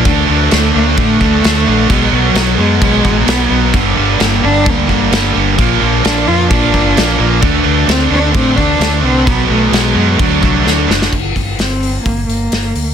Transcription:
<<
  \new Staff \with { instrumentName = "Cello" } { \time 4/4 \key d \phrygian \tempo 4 = 130 r4 a8 bes8 a2 | aes8 fis4 aes8 aes4 b8. r16 | r4 bes8 d'8 bes2 | r4 d'8 f'8 d'2 |
r4 c'8 d'8 c'8 d'4 c'8 | b8 a8 aes4 fis4. r8 | \key g \minor r4 c'4 bes8 bes4. | }
  \new Staff \with { instrumentName = "Distorted electric guitar" } { \clef bass \time 4/4 \key d \phrygian <d a d'>8 <d a d'>8 <d a d'>8 <d a d'>8 <d a d'>8 <d a d'>8 <d a d'>8 <d a d'>8 | <b, fis b>8 <b, fis b>8 <b, fis b>8 <b, fis b>8 <b, fis b>8 <b, fis b>8 <b, fis b>8 <b, fis b>8 | <g, d g>8 <g, d g>8 <g, d g>8 <g, d g>8 <g, d g>8 <g, d g>8 <g, d g>8 <g, d g>8 | <bes, f bes>8 <bes, f bes>8 <bes, f bes>8 <bes, f bes>8 <bes, f bes>8 <bes, f bes>8 <bes, f bes>8 <bes, f bes>8 |
<d a d'>8 <d a d'>8 <d a d'>8 <d a d'>8 <d a d'>8 <d a d'>8 <d a d'>8 <d a d'>8 | <b, fis b>8 <b, fis b>8 <b, fis b>8 <b, fis b>8 <d a d'>8 <d a d'>8 <d a d'>8 <d a d'>8 | \key g \minor r1 | }
  \new Staff \with { instrumentName = "Distorted electric guitar" } { \clef bass \time 4/4 \key d \phrygian <d a d'>2~ <d a d'>8 <d a d'>8 <d a d'>4 | <b, fis b>2~ <b, fis b>8 <b, fis b>8 <b, fis b>4 | <g, d g>2~ <g, d g>8 <g, d g>8 <g, d g>4 | <bes, f bes>2~ <bes, f bes>8 <bes, f bes>8 <bes, f bes>4 |
<d a d'>2~ <d a d'>8 <d a d'>8 <d a d'>4 | <b, fis b>2 <d a d'>2 | \key g \minor r1 | }
  \new Staff \with { instrumentName = "Overdriven electric guitar" } { \clef bass \time 4/4 \key d \phrygian <d a d'>8 <d a d'>8 <d a d'>8 <d a d'>8 <d a d'>8 <d a d'>8 <d a d'>8 <d a d'>8 | <b, fis b>8 <b, fis b>8 <b, fis b>8 <b, fis b>8 <b, fis b>8 <b, fis b>8 <b, fis b>8 <b, fis b>8 | <g, d g>8 <g, d g>8 <g, d g>8 <g, d g>8 <g, d g>8 <g, d g>8 <g, d g>8 <g, d g>8 | <bes, f bes>8 <bes, f bes>8 <bes, f bes>8 <bes, f bes>8 <bes, f bes>8 <bes, f bes>8 <bes, f bes>8 <bes, f bes>8 |
<d a d'>8 <d a d'>8 <d a d'>8 <d a d'>8 <d a d'>8 <d a d'>8 <d a d'>8 <d a d'>8 | <b, fis b>8 <b, fis b>8 <b, fis b>8 <b, fis b>8 <d a d'>8 <d a d'>8 <d a d'>8 <d a d'>8 | \key g \minor r1 | }
  \new Staff \with { instrumentName = "Fingered electric bass" } { \clef bass \time 4/4 \key d \phrygian d,8 d,8 d,8 d,8 a,8 d,8 d,8 bes,,8 | b,,8 b,,8 b,,8 fis,8 b,,8 a,,8 b,,8 b,,8 | g,,8 g,,8 g,,8 g,,8 d,8 g,,8 g,,8 g,,8 | bes,,8 bes,,8 bes,,8 f,8 bes,,8 g,,8 bes,,8 bes,,8 |
d,8 d,8 d,8 d,8 a,8 d,8 d,8 c,8 | b,,8 b,,8 b,,8 fis,8 d,8 c,8 d,8 fis,,8 | \key g \minor g,,8 g,,8 g,,4 g,,8 g,,8 g,,8 d,8 | }
  \new DrumStaff \with { instrumentName = "Drums" } \drummode { \time 4/4 <cymc bd>4 <cymc sn>4 <cymc bd>8 bd8 <cymc sn>4 | <cymc bd>4 <cymc sn>4 <cymc bd>8 bd8 <cymc sn>4 | <cymc bd>4 <cymc sn>4 <cymc bd>8 bd8 <cymc sn>4 | <cymc bd>4 <cymc sn>4 <cymc bd>8 bd8 <cymc sn>4 |
<cymc bd>4 <cymc sn>4 <cymc bd>8 bd8 <cymc sn>4 | <cymc bd>4 <cymc sn>4 <cymc bd>8 bd8 sn8 sn16 sn16 | <cymc bd>8 <hho bd>8 <hho sn>8 hho8 <hho bd>8 hho8 <hho sn>8 hho8 | }
>>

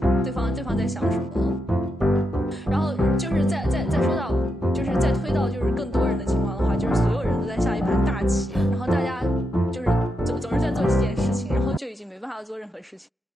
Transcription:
<<
  \new Staff \with { instrumentName = "Grand piano" } { \clef bass \time 3/4 \key f \major \tempo 4 = 183 <c, c f g f'>8 r8 <c, c e g e'>8 r8 <g,, g, c e g e'>8 r8 | <f, c f a e'>8 r8 <c, c f a e'>8 r8 <f, c f a e'>8 r8 | <g,, g, d g b g'>8 r8 <d, d g b g'>8 r8 <g,, g, d g b g'>8 r8 | <c, c e g c' g'>8 r8 <g,, g, e g c' g'>8 r8 <c, c e g c' g'>8 r32 d,32 ees,32 e,32 |
<f, f a c' g'>8 r8 <c, c f a c' g'>8 r8 <f, f a c' g'>8 r32 a,,32 bes,,32 b,,32 | <c, c f bes c' g'>8 r8 <g,, g, f bes c' g'>8 r8 <c, c f bes c' g'>8 r8 | <c, c f c' ees' a'>8 r8 <c, c f c' ees' a'>8 r8 <c, c f c' ees' a'>8 r32 g,,32 aes,,32 a,,32 | <bes,, bes, f bes d' a'>8 r8 <f,, f, f bes d' a'>8 r8 <bes,, bes, f bes d' a'>8 r32 a,,32 bes,,32 b,,32 |
<c, c f a c' a'>8 r8 <c, c e g c' g'>8 r8 <g,, g, e g c' g'>8 r8 | <f, f c' e' a'>8 r8 <c, c f c' e' a'>8 r8 <f, f c' e' a'>8 r8 | <bes,, bes, f bes d' a'>8 r8 <f,, f, f bes d' a'>8 r8 <bes,, bes, f bes d' a'>8 r32 a,,32 bes,,32 b,,32 | <c, c e bes c' g'>8 r8 <g,, g, e bes c' g'>8 r8 <c, c e bes c' g'>8 r32 d,32 ees,32 r32 | }
  \new Staff \with { instrumentName = "Double bass" } { \clef bass \time 3/4 \key f \major c,8 r8 c,8 r8 g,,8 r8 | f,8 r8 c,8 r8 f,8 r8 | g,,8 r8 d,8 r8 g,,8 r8 | c,8 r8 g,,8 r8 c,8 ees,8 |
f,8 r8 c,8 r8 f,8 bes,,8 | c,8 r8 g,,8 r8 c,8 r8 | c,8 r8 c,8 r8 c,8 aes,,8 | bes,,8 r8 f,,8 r8 bes,,8 bes,,8 |
c,8 r8 c,8 r8 g,,8 r8 | f,8 r8 c,8 r8 f,8 r8 | bes,,8 r8 f,,8 r8 bes,,8 bes,,8 | c,8 r8 g,,8 r8 c,8 ees,8 | }
>>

